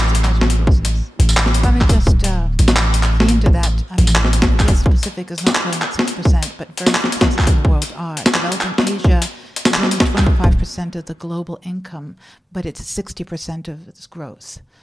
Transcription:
Already playing: 808-style bass A1
0.15 closed hi-hat
0.24 clap, closed hi-hat
0.41 snare
0.50 closed hi-hat
0.67 kick
0.85 closed hi-hat
1.19 808-style bass A1, closed hi-hat
1.29 tambourine
1.37 clap
1.46 snare
1.54 closed hi-hat
1.63 kick, closed hi-hat
1.81 kick, clap
1.89 808-style bass D1, kick, closed hi-hat
2.07 808-style bass D1, kick
2.24 closed hi-hat
2.59 808-style bass A1, closed hi-hat
2.68 snare, tambourine
2.76 clap
2.94 closed hi-hat
3.03 clap, closed hi-hat
3.20 snare
3.29 closed hi-hat
3.46 kick
3.63 closed hi-hat, tambourine
3.98 808-style bass A1, closed hi-hat
4.07 tambourine
4.15 clap
4.24 snare
4.33 closed hi-hat
4.42 kick, snare, closed hi-hat
4.60 kick, clap, tambourine
4.68 808-style bass E1, kick, closed hi-hat
4.86 kick
5.03 closed hi-hat
5.38 closed hi-hat
5.47 snare, tambourine
5.55 clap
5.73 closed hi-hat
5.82 clap, closed hi-hat
5.99 snare
6.08 closed hi-hat
6.25 kick
6.43 closed hi-hat
6.77 closed hi-hat
6.86 snare, tambourine
6.95 clap
7.04 snare
7.12 closed hi-hat
7.21 kick, snare, closed hi-hat
7.38 kick, clap
7.41 clap
7.44 kick, clap, closed hi-hat
7.65 kick
7.82 closed hi-hat
8.17 closed hi-hat
8.26 snare, tambourine
8.34 clap
8.52 closed hi-hat
8.61 clap, closed hi-hat
8.78 snare
8.87 closed hi-hat
9.04 kick
9.22 closed hi-hat, tambourine
9.56 closed hi-hat
9.65 snare, tambourine
9.74 clap
9.83 snare
9.91 closed hi-hat
10.00 kick, snare, closed hi-hat
10.18 kick, clap, tambourine
10.26 kick
10.44 808-style bass D1, kick

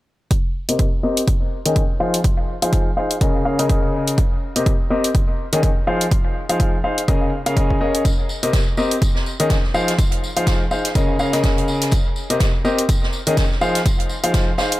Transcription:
0.31 kick, closed hi-hat
0.69 grand piano C3 C4 G4 A#4 D#5, closed hi-hat
0.79 kick, closed hi-hat
1.03 grand piano C4 G4 A#4 D#5
1.17 closed hi-hat
1.28 kick, closed hi-hat
1.66 grand piano D#3 C#4 G#4 A#4 D#5, closed hi-hat
1.76 kick, closed hi-hat
2.00 grand piano F3 D#4 G#4 C5 F5
2.14 closed hi-hat
2.24 kick, closed hi-hat
2.62 grand piano F3 D#4 G#4 C5 F5, closed hi-hat
2.73 kick, closed hi-hat
2.97 grand piano D#4 G#4 C5 F5
3.11 closed hi-hat
3.21 grand piano C#3 C#4 G#4 A#4 D#5, kick, closed hi-hat
3.45 grand piano C#3 C#4 G#4 A#4 F5
3.59 grand piano C#3 C#4 G#4 A#4 D#5, closed hi-hat
3.69 kick, closed hi-hat
4.08 closed hi-hat
4.18 kick, closed hi-hat
4.56 grand piano C3 C4 G4 A#4 D#5, closed hi-hat
4.66 kick, closed hi-hat
4.90 grand piano C4 G4 A#4 D#5
5.04 closed hi-hat
5.15 kick, closed hi-hat
5.53 grand piano D#3 C#4 G#4 A#4 D#5, closed hi-hat
5.63 kick, closed hi-hat
5.87 grand piano F3 D#4 G#4 C5 F5
6.01 closed hi-hat
6.11 kick, closed hi-hat
6.49 grand piano F3 D#4 G#4 C5 F5, closed hi-hat
6.60 kick, closed hi-hat
6.84 grand piano D#4 G#4 C5 F5
6.98 closed hi-hat
7.08 grand piano C#3 C#4 G#4 A#4 D#5, kick, closed hi-hat
7.46 grand piano C#3 C#4 G#4 A#4 F5, closed hi-hat
7.57 grand piano C#3 C#4 G#4 A#4 D#5, kick, closed hi-hat
7.70 kick
7.81 grand piano C#4 G#4 A#4 D#5
7.95 closed hi-hat
8.05 kick, closed hi-hat, tambourine
8.29 tambourine
8.43 grand piano C3 C4 G4 A#4 D#5, closed hi-hat
8.53 kick, snare, closed hi-hat, tambourine
8.77 grand piano C4 G4 A#4 D#5, tambourine
8.91 closed hi-hat
9.02 kick, closed hi-hat, tambourine
9.15 snare
9.26 tambourine
9.40 grand piano D#3 C#4 G#4 A#4 D#5, closed hi-hat
9.50 kick, snare, closed hi-hat, tambourine
9.63 snare
9.74 grand piano F3 D#4 G#4 C5 F5, tambourine
9.88 snare, closed hi-hat
9.99 kick, closed hi-hat, tambourine
10.12 closed hi-hat
10.24 tambourine
10.37 grand piano F3 D#4 G#4 C5 F5, closed hi-hat
10.46 kick, snare, closed hi-hat, tambourine
10.71 grand piano D#4 G#4 C5 F5, tambourine
10.85 snare, closed hi-hat
10.95 grand piano C#3 C#4 G#4 A#4 D#5, kick, closed hi-hat, tambourine
11.19 grand piano C#3 C#4 G#4 A#4 F5, tambourine
11.33 grand piano C#3 C#4 G#4 A#4 D#5, snare, closed hi-hat
11.43 kick, snare, closed hi-hat, tambourine
11.58 closed hi-hat
11.68 tambourine
11.81 snare, closed hi-hat
11.91 kick, closed hi-hat, tambourine
12.16 tambourine
12.30 grand piano C3 C4 G4 A#4 D#5, closed hi-hat
12.40 kick, snare, closed hi-hat, tambourine
12.65 grand piano C4 G4 A#4 D#5, tambourine
12.79 closed hi-hat
12.89 kick, closed hi-hat, tambourine
13.03 snare
13.13 tambourine
13.27 grand piano D#3 C#4 G#4 A#4 D#5, closed hi-hat
13.37 kick, snare, closed hi-hat, tambourine
13.51 snare
13.61 grand piano F3 D#4 G#4 C5 F5, tambourine
13.75 snare, closed hi-hat
13.86 kick, closed hi-hat, tambourine
14.00 closed hi-hat
14.09 tambourine
14.24 grand piano F3 D#4 G#4 C5 F5, closed hi-hat
14.34 kick, snare, closed hi-hat, tambourine
14.58 grand piano D#4 G#4 C5 F5, snare, tambourine
14.72 closed hi-hat

